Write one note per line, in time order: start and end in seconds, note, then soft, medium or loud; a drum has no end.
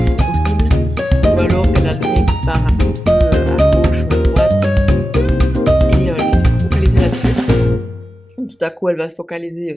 0.00 0.12 A#3 medium
0.00 0.11 C#4 medium
0.00 0.12 F4 medium
0.00 0.12 G#4 medium
0.00 0.12 C5 medium
0.00 0.20 F5 medium
0.07 kick medium
0.07 closed hi-hat soft
0.19 0.26 G#4 soft
0.19 0.26 C5 soft
0.19 1.00 G#5 medium
0.19 muted fretless electric bass stroke soft
0.19 kick medium
0.19 cross-stick medium
0.19 closed hi-hat medium
0.19 muted conga soft
0.19 high conga medium
0.34 0.95 D#2 medium
0.34 closed hi-hat soft
0.45 cross-stick medium
0.45 closed hi-hat medium
0.59 kick medium
0.59 closed hi-hat soft
0.71 0.81 A#3 medium
0.71 0.81 C#4 medium
0.71 0.82 F4 medium
0.71 0.82 G#4 medium
0.71 0.82 D#5 medium
0.71 kick loud
0.71 cross-stick medium
0.71 closed hi-hat medium
0.71 high conga medium
0.87 0.92 D#5 soft
0.97 1.24 C#5 medium
0.97 cross-stick medium
0.97 closed hi-hat medium
1.12 1.21 C2 medium
1.12 kick medium
1.23 1.44 F1 loud
1.23 1.33 A#3 medium
1.23 1.33 D#4 medium
1.23 1.33 G4 medium
1.23 1.33 G#4 medium
1.23 1.34 C5 medium
1.23 1.32 D#5 medium
1.23 kick medium
1.23 cross-stick medium
1.23 closed hi-hat medium
1.23 muted conga soft
1.37 1.45 A#3 medium
1.37 1.46 D#4 medium
1.37 1.46 G4 medium
1.37 1.46 G#4 medium
1.37 1.46 C5 medium
1.37 closed hi-hat soft
1.48 1.90 F1 medium
1.48 1.56 G#4 soft
1.48 1.56 A#4 soft
1.48 1.98 F5 medium
1.48 cross-stick medium
1.48 closed hi-hat soft
1.48 muted conga soft
1.48 low conga medium
1.63 1.91 A#3 medium
1.63 1.91 D#4 medium
1.63 1.90 G4 medium
1.63 1.91 G#4 medium
1.63 1.91 C5 medium
1.63 kick medium
1.63 closed hi-hat soft
1.75 kick loud
1.75 cross-stick medium
1.75 closed hi-hat medium
1.75 high conga medium
1.91 closed hi-hat soft
2.00 2.20 A#3 medium
2.00 2.20 D#4 medium
2.00 2.20 G4 medium
2.00 2.20 G#4 medium
2.00 2.21 A#4 medium
2.00 2.27 G5 medium
2.00 muted fretless electric bass stroke soft
2.00 cross-stick medium
2.00 closed hi-hat medium
2.00 muted conga soft
2.16 2.25 F1 medium
2.16 kick medium
2.16 closed hi-hat soft
2.27 2.34 G#4 soft
2.27 2.35 D#5 soft
2.27 3.07 A#5 medium
2.27 kick medium
2.27 cross-stick medium
2.27 closed hi-hat medium
2.27 muted conga soft
2.27 low conga medium
2.43 2.52 C2 medium
2.43 closed hi-hat soft
2.54 2.65 A#1 medium
2.54 cross-stick medium
2.54 closed hi-hat medium
2.54 high conga medium
2.69 2.89 F1 medium
2.69 kick medium
2.69 closed hi-hat soft
2.79 2.89 A#3 medium
2.79 2.90 D#4 medium
2.79 2.90 G4 medium
2.79 2.90 G#4 medium
2.79 2.90 C5 medium
2.79 kick medium
2.79 cross-stick medium
2.79 closed hi-hat medium
2.79 high conga medium
2.95 closed hi-hat soft
3.06 3.17 F1 medium
3.06 3.33 D#5 medium
3.06 cross-stick medium
3.06 closed hi-hat medium
3.21 muted fretless electric bass stroke soft
3.21 kick medium
3.21 closed hi-hat soft
3.32 3.53 D#2 loud
3.32 3.42 A#3 medium
3.32 3.42 C#4 medium
3.32 3.42 F4 medium
3.32 3.42 G4 medium
3.32 3.42 C5 medium
3.32 3.60 C5 loud
3.32 kick medium
3.32 cross-stick medium
3.32 closed hi-hat medium
3.32 muted conga soft
3.46 3.54 A#3 medium
3.46 3.54 C#4 medium
3.46 3.55 F4 medium
3.46 3.54 G4 medium
3.46 3.55 A#4 loud
3.46 closed hi-hat soft
3.58 3.78 C#2 medium
3.58 3.65 G4 soft
3.58 3.65 D#5 soft
3.58 4.07 D#5 medium
3.58 cross-stick medium
3.58 closed hi-hat medium
3.58 muted conga soft
3.72 4.00 A#3 medium
3.72 4.00 C#4 medium
3.72 4.00 F4 medium
3.72 4.00 G4 medium
3.72 4.01 C5 medium
3.72 kick medium
3.72 closed hi-hat soft
3.84 4.05 D#2 medium
3.84 kick loud
3.84 cross-stick medium
3.84 closed hi-hat medium
3.84 high conga medium
3.99 closed hi-hat soft
4.10 4.21 D#2 medium
4.10 4.30 A#3 medium
4.10 4.30 C#4 medium
4.10 4.30 F4 medium
4.10 4.30 G4 medium
4.10 4.35 A#4 medium
4.10 4.30 C5 medium
4.10 cross-stick medium
4.10 closed hi-hat medium
4.10 muted conga soft
4.24 kick medium
4.24 closed hi-hat soft
4.36 4.44 C5 soft
4.36 4.62 D#5 medium
4.36 muted fretless electric bass stroke soft
4.36 kick medium
4.36 cross-stick medium
4.36 closed hi-hat medium
4.36 muted conga soft
4.36 high conga medium
4.51 5.01 G2 medium
4.51 closed hi-hat soft
4.62 5.15 C#5 medium
4.62 cross-stick medium
4.62 closed hi-hat medium
4.77 kick medium
4.77 closed hi-hat soft
4.88 4.99 A#3 medium
4.88 4.99 C#4 medium
4.88 4.99 F4 medium
4.88 4.99 G4 medium
4.88 4.99 C5 medium
4.88 kick loud
4.88 cross-stick medium
4.88 closed hi-hat medium
4.88 high conga medium
5.14 5.55 C2 medium
5.14 5.46 A#3 medium
5.14 5.46 C4 medium
5.14 5.46 D#4 medium
5.14 5.47 G4 medium
5.14 5.47 C5 medium
5.14 5.58 C5 medium
5.14 cross-stick medium
5.14 closed hi-hat medium
5.29 kick medium
5.40 kick medium
5.40 cross-stick medium
5.40 closed hi-hat medium
5.40 muted conga soft
5.55 5.63 A#3 medium
5.55 5.63 C4 medium
5.55 5.63 D#4 medium
5.55 5.63 G4 medium
5.55 5.69 A#4 medium
5.55 5.64 C5 loud
5.55 closed hi-hat soft
5.66 6.07 C2 medium
5.66 5.73 G4 soft
5.66 5.74 C5 soft
5.66 6.15 D#5 medium
5.66 cross-stick medium
5.66 closed hi-hat medium
5.66 muted conga soft
5.66 low conga medium
5.80 6.08 A#3 medium
5.80 6.08 C4 medium
5.80 6.08 D#4 medium
5.80 6.08 G4 medium
5.80 6.09 C5 medium
5.80 kick medium
5.80 closed hi-hat soft
5.93 kick loud
5.93 cross-stick medium
5.93 closed hi-hat medium
5.93 high conga medium
6.08 closed hi-hat soft
6.17 6.37 A#3 medium
6.17 6.37 C4 medium
6.17 6.37 D#4 medium
6.17 6.37 G4 medium
6.17 6.38 D#5 medium
6.17 6.33 G5 medium
6.17 muted fretless electric bass stroke soft
6.17 cross-stick medium
6.17 closed hi-hat medium
6.32 6.42 F2 medium
6.32 7.19 C5 medium
6.32 kick medium
6.32 closed hi-hat soft
6.44 6.56 A#1 medium
6.44 6.52 G#4 soft
6.44 6.52 C5 soft
6.44 kick medium
6.44 cross-stick medium
6.44 closed hi-hat medium
6.44 muted conga soft
6.44 low conga medium
6.59 6.69 F2 medium
6.59 closed hi-hat soft
6.70 6.82 D#2 medium
6.70 cross-stick medium
6.70 closed hi-hat medium
6.70 high conga medium
6.86 7.06 A#1 medium
6.86 kick medium
6.86 closed hi-hat soft
6.96 7.07 A#3 medium
6.96 7.07 C#4 medium
6.96 7.07 F4 medium
6.96 7.07 G#4 medium
6.96 7.07 C#5 medium
6.96 kick loud
6.96 snare medium
6.96 high conga medium
7.12 snare medium
7.23 7.35 A#1 medium
7.23 snare medium
7.37 muted fretless electric bass stroke soft
7.37 snare medium
7.48 7.73 A#1 medium
7.48 7.74 A#3 medium
7.48 7.74 C#4 medium
7.48 7.74 F4 medium
7.48 7.74 G#4 medium
7.48 7.73 A#4 medium
7.48 7.74 C5 medium
7.48 snare loud
7.48 floor tom loud
7.48 ride bell medium
7.48 muted conga medium